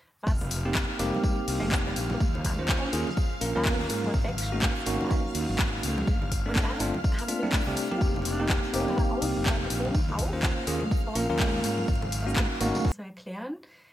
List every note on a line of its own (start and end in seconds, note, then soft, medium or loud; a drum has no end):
0.27 0.83 F1 medium
0.27 8.00 F5 medium
0.27 8.00 F6 medium
0.27 kick loud
0.27 tambourine medium
0.41 high conga medium
0.41 low conga medium
0.51 open hi-hat loud
0.51 tambourine medium
0.65 0.97 A#3 medium
0.65 0.97 C4 medium
0.65 0.97 D#4 medium
0.65 0.97 G4 medium
0.75 kick loud
0.75 snare loud
0.75 clap loud
0.75 tambourine medium
0.99 1.10 F1 medium
0.99 2.19 A#3 loud
0.99 2.19 C4 medium
0.99 2.19 D#4 medium
0.99 2.19 G4 loud
0.99 open hi-hat loud
0.99 tambourine medium
1.14 snare soft
1.14 high conga medium
1.14 low conga medium
1.24 kick loud
1.24 tambourine medium
1.48 1.58 C2 medium
1.48 open hi-hat loud
1.48 open hi-hat medium
1.62 1.92 F1 medium
1.62 high conga medium
1.71 kick loud
1.71 snare loud
1.71 clap loud
1.71 tambourine medium
1.96 2.15 A#1 medium
1.96 open hi-hat loud
1.96 tambourine medium
2.10 snare soft
2.10 high conga medium
2.10 low conga medium
2.20 2.77 D#2 medium
2.20 kick loud
2.20 tambourine medium
2.35 high conga medium
2.35 low conga medium
2.45 kick medium
2.45 open hi-hat loud
2.45 tambourine medium
2.59 2.91 A#3 medium
2.59 2.91 C#4 medium
2.59 2.91 F4 medium
2.59 2.91 C5 medium
2.69 kick loud
2.69 snare loud
2.69 clap loud
2.69 tambourine medium
2.93 3.03 D#2 medium
2.93 3.08 A#3 medium
2.93 3.08 C#4 medium
2.93 3.08 F4 medium
2.93 3.08 G#4 loud
2.93 open hi-hat loud
2.93 tambourine medium
3.07 high conga medium
3.07 low conga medium
3.17 kick loud
3.17 tambourine medium
3.41 3.52 A#1 medium
3.41 3.52 A#3 medium
3.41 3.52 C#4 medium
3.41 3.52 F4 medium
3.41 3.52 A#4 loud
3.41 open hi-hat loud
3.41 tambourine medium
3.55 3.85 D#2 medium
3.55 4.13 A#3 medium
3.55 4.13 C#4 medium
3.55 4.13 F4 medium
3.55 4.13 A#4 loud
3.55 high conga medium
3.65 kick loud
3.65 clap loud
3.65 open hi-hat medium
3.89 4.08 G#2 medium
3.89 open hi-hat loud
3.89 tambourine medium
4.04 high conga medium
4.14 4.70 G#1 medium
4.14 kick loud
4.14 tambourine medium
4.28 high conga medium
4.28 low conga medium
4.38 open hi-hat loud
4.38 tambourine medium
4.52 4.84 A#3 medium
4.52 4.84 C#4 medium
4.52 4.84 D#4 medium
4.52 4.84 F#4 medium
4.62 kick loud
4.62 snare loud
4.62 clap loud
4.62 tambourine medium
4.86 4.97 G#1 medium
4.86 6.06 A#3 loud
4.86 6.06 C#4 medium
4.86 6.06 D#4 medium
4.86 6.06 F#4 loud
4.86 open hi-hat loud
4.86 tambourine medium
5.00 snare soft
5.00 high conga medium
5.00 low conga medium
5.11 kick loud
5.11 tambourine medium
5.34 5.45 D#2 medium
5.34 open hi-hat medium
5.34 open hi-hat loud
5.49 5.79 G#1 medium
5.49 high conga medium
5.58 kick loud
5.58 snare loud
5.58 clap loud
5.58 tambourine medium
5.83 6.02 C#2 medium
5.83 open hi-hat loud
5.83 tambourine medium
5.97 snare soft
5.97 high conga medium
5.97 low conga medium
6.07 6.64 G1 medium
6.07 kick loud
6.07 tambourine medium
6.22 high conga medium
6.22 low conga medium
6.32 kick medium
6.32 open hi-hat loud
6.32 tambourine medium
6.46 6.78 A3 medium
6.46 6.78 C4 medium
6.46 6.78 D4 medium
6.46 6.78 A4 medium
6.55 kick loud
6.55 snare loud
6.55 clap loud
6.55 tambourine medium
6.79 6.90 G1 medium
6.79 6.95 A3 medium
6.79 6.95 C4 medium
6.79 6.95 D4 medium
6.79 6.95 F4 loud
6.79 open hi-hat loud
6.79 tambourine medium
6.94 high conga medium
6.94 low conga medium
7.04 kick loud
7.04 tambourine medium
7.19 open hi-hat medium
7.28 7.41 A3 medium
7.28 7.41 C4 medium
7.28 7.41 D4 medium
7.28 7.41 F4 loud
7.28 open hi-hat loud
7.28 tambourine medium
7.43 7.63 A3 medium
7.43 7.64 C4 medium
7.43 7.64 D4 medium
7.43 7.64 E4 medium
7.43 snare soft
7.43 high conga medium
7.52 kick loud
7.52 snare loud
7.52 clap loud
7.52 tambourine medium
7.67 7.74 C2 medium
7.67 7.88 A3 medium
7.67 7.88 C4 medium
7.67 7.88 D4 medium
7.67 7.88 G4 loud
7.76 open hi-hat loud
7.76 tambourine medium
7.91 8.36 A#3 medium
7.91 8.36 C4 medium
7.91 8.36 D#4 medium
7.91 8.36 G4 medium
7.91 high conga medium
8.01 8.57 F1 medium
8.01 12.92 F5 medium
8.01 12.92 F6 medium
8.01 kick loud
8.01 tambourine medium
8.14 high conga medium
8.14 low conga medium
8.25 open hi-hat loud
8.25 tambourine medium
8.39 8.71 A#3 medium
8.39 8.71 C4 medium
8.39 8.71 D#4 medium
8.39 8.71 G4 medium
8.49 kick loud
8.49 snare loud
8.49 clap loud
8.49 tambourine medium
8.73 8.84 F1 medium
8.73 9.93 A#3 loud
8.73 9.93 C4 medium
8.73 9.93 D#4 medium
8.73 9.94 G4 loud
8.73 open hi-hat loud
8.73 tambourine medium
8.88 snare soft
8.88 high conga medium
8.88 low conga medium
8.98 kick loud
8.98 tambourine medium
9.22 9.32 C2 medium
9.22 open hi-hat loud
9.22 open hi-hat medium
9.36 9.66 F1 medium
9.36 high conga medium
9.46 kick loud
9.46 snare loud
9.46 clap loud
9.46 tambourine medium
9.70 9.89 A#1 medium
9.70 open hi-hat loud
9.70 tambourine medium
9.85 snare soft
9.85 high conga medium
9.85 low conga medium
9.94 10.51 D#2 loud
9.94 kick loud
9.94 tambourine medium
10.08 high conga medium
10.08 low conga medium
10.19 kick medium
10.19 open hi-hat loud
10.19 tambourine medium
10.33 10.65 A#3 medium
10.33 10.65 C#4 medium
10.33 10.65 F4 medium
10.33 10.65 C5 medium
10.43 kick loud
10.43 snare loud
10.43 clap loud
10.43 tambourine medium
10.67 10.77 D#2 medium
10.67 10.82 A#3 medium
10.67 10.82 C#4 medium
10.67 10.82 F4 medium
10.67 10.82 G#4 loud
10.67 open hi-hat loud
10.67 tambourine medium
10.81 high conga medium
10.81 low conga medium
10.91 kick loud
10.91 tambourine medium
11.15 11.26 A#1 medium
11.15 11.26 A#3 medium
11.15 11.26 C#4 medium
11.15 11.26 F4 medium
11.15 11.26 A#4 loud
11.15 open hi-hat loud
11.15 tambourine medium
11.29 11.60 D#2 medium
11.29 11.87 A#3 medium
11.29 11.87 C#4 medium
11.29 11.87 F4 medium
11.29 11.87 A#4 loud
11.29 high conga medium
11.39 kick loud
11.39 clap loud
11.39 open hi-hat medium
11.64 11.83 G#2 medium
11.64 open hi-hat loud
11.64 tambourine medium
11.78 high conga medium
11.88 12.44 G#1 loud
11.88 kick loud
11.88 tambourine medium
12.02 high conga medium
12.02 low conga medium
12.12 open hi-hat loud
12.12 tambourine medium
12.26 12.58 A#3 medium
12.26 12.58 C#4 medium
12.26 12.58 D#4 medium
12.26 12.58 F#4 medium
12.36 kick loud
12.36 snare loud
12.36 clap loud
12.36 tambourine medium
12.60 12.71 G#1 medium
12.60 12.92 A#3 loud
12.60 12.92 C#4 medium
12.60 12.92 D#4 medium
12.60 12.92 F#4 loud
12.60 snare medium
12.60 open hi-hat medium
12.60 tambourine medium
12.75 snare loud
12.75 tambourine medium
12.75 high conga medium
12.75 low conga medium
12.85 kick loud
12.85 snare medium
12.85 tambourine medium